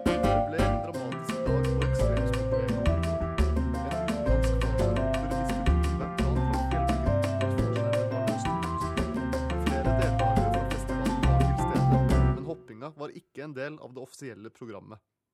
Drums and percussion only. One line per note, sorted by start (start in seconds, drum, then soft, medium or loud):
0.06 low bongo medium
0.06 high conga medium
0.06 high timbale loud
0.06 maracas medium
0.23 low bongo medium
0.23 high conga loud
0.23 high timbale medium
0.23 maracas medium
0.59 low bongo medium
0.59 high conga medium
0.59 high timbale loud
0.59 maracas medium
0.94 high conga soft
0.94 maracas medium
1.12 high conga soft
1.12 high timbale medium
1.29 high conga medium
1.29 high timbale medium
1.29 low timbale medium
1.29 maracas medium
1.46 high conga soft
1.46 maracas soft
1.64 high timbale medium
1.64 maracas medium
1.82 high conga soft
1.82 high timbale medium
1.99 high conga medium
1.99 low timbale medium
1.99 maracas medium
2.16 high conga soft
2.16 high timbale medium
2.16 maracas soft
2.33 high conga soft
2.33 high timbale medium
2.33 maracas medium
2.51 high conga soft
2.68 high conga medium
2.68 high timbale medium
2.68 low timbale medium
2.68 maracas medium
2.86 high conga soft
2.86 low conga medium
2.86 high timbale medium
2.86 maracas soft
3.03 high conga soft
3.03 high timbale medium
3.03 maracas medium
3.22 high conga soft
3.38 high conga medium
3.38 high timbale medium
3.38 low timbale medium
3.38 maracas medium
3.56 high conga medium
3.56 maracas soft
3.74 high conga soft
3.74 maracas medium
3.91 high conga soft
3.91 high timbale medium
3.91 maracas medium
4.08 high conga medium
4.08 high timbale medium
4.08 low timbale medium
4.08 maracas medium
4.26 high conga soft
4.26 maracas soft
4.43 high conga soft
4.43 high timbale medium
4.43 maracas medium
4.61 high conga soft
4.61 high timbale medium
4.61 maracas medium
4.78 high conga medium
4.78 low timbale medium
4.78 maracas medium
4.96 high conga soft
4.96 high timbale medium
4.96 maracas soft
5.14 high conga soft
5.14 high timbale medium
5.14 maracas medium
5.31 high conga soft
5.31 maracas medium
5.48 high conga medium
5.48 high timbale medium
5.48 low timbale medium
5.48 maracas medium
5.66 high conga soft
5.66 low conga medium
5.66 high timbale medium
5.66 maracas soft
5.84 high conga soft
5.84 low conga medium
5.84 high timbale medium
5.84 maracas medium
6.02 high conga soft
6.18 high conga medium
6.18 high timbale medium
6.18 low timbale medium
6.18 maracas medium
6.36 high conga medium
6.36 maracas soft
6.53 high bongo medium
6.53 high conga soft
6.53 maracas medium
6.71 high bongo soft
6.71 high conga soft
6.71 high timbale medium
6.88 high bongo medium
6.88 high conga medium
6.88 high timbale medium
6.88 low timbale medium
6.88 maracas medium
7.06 high conga soft
7.06 maracas soft
7.23 high bongo medium
7.23 high conga soft
7.23 high timbale medium
7.23 maracas medium
7.41 high bongo soft
7.41 high conga soft
7.41 high timbale medium
7.58 high bongo soft
7.58 low bongo medium
7.58 high conga medium
7.58 low timbale medium
7.58 maracas medium
7.76 high bongo soft
7.76 high conga soft
7.76 high timbale medium
7.76 maracas soft
7.93 high bongo medium
7.93 high conga soft
7.93 high timbale medium
7.93 maracas medium
8.11 high bongo soft
8.11 high conga soft
8.28 high bongo medium
8.28 high conga medium
8.28 high timbale medium
8.28 low timbale medium
8.28 maracas medium
8.45 high conga soft
8.45 low conga medium
8.45 high timbale medium
8.45 maracas soft
8.63 high bongo medium
8.63 high conga soft
8.63 high timbale medium
8.63 maracas medium
8.80 high bongo soft
8.80 high conga soft
8.80 maracas medium
8.97 high bongo soft
8.97 low bongo medium
8.97 high conga medium
8.97 high timbale loud
8.97 low timbale medium
8.97 maracas medium
9.14 high bongo soft
9.14 high conga medium
9.14 maracas soft
9.32 high bongo medium
9.32 high conga soft
9.32 maracas medium
9.49 high bongo soft
9.49 high conga soft
9.49 high timbale medium
9.66 high bongo medium
9.66 high conga medium
9.66 high timbale medium
9.66 low timbale medium
9.66 maracas medium
9.84 high conga soft
9.84 maracas soft
10.02 high bongo medium
10.02 high conga soft
10.02 high timbale medium
10.02 maracas medium
10.19 high bongo soft
10.19 high conga soft
10.19 high timbale medium
10.36 high bongo soft
10.36 low bongo medium
10.36 high conga medium
10.36 low timbale medium
10.36 maracas medium
10.54 high bongo soft
10.54 high conga soft
10.54 high timbale medium
10.54 maracas soft
10.71 high bongo medium
10.71 high conga soft
10.71 high timbale medium
10.71 maracas medium
10.88 high conga soft
10.88 maracas medium
11.05 high bongo medium
11.05 high conga medium
11.05 high timbale medium
11.05 low timbale medium
11.05 maracas medium
11.23 high bongo loud
11.23 high conga soft
11.23 low conga medium
11.23 high timbale loud
11.23 maracas soft
11.40 low bongo medium
11.40 high conga soft
11.40 low conga medium
11.40 high timbale medium
11.40 maracas medium
11.58 high conga soft
11.58 high timbale medium
11.74 low bongo loud
11.74 high conga medium
11.74 high timbale loud
11.74 maracas medium
11.92 low bongo loud
11.92 high conga medium
11.92 low timbale medium
11.92 maracas soft
12.09 low bongo loud
12.09 low conga medium
12.09 low timbale loud
12.09 maracas medium